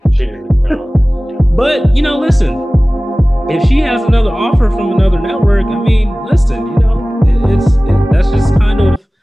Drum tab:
HH |xxxxxxxxxxxxxxxx|xxxxxxxxxxxxxxxx|xxxxxxxxxxxxxxxx|xxxxxxxxxxxxxxxx|
BD |o---o---o---o---|o---o---o---o---|o---o---o---o---|o---o---o---o---|

HH |xxxxxxxxxxxxxxxx|
BD |o---o---o---o---|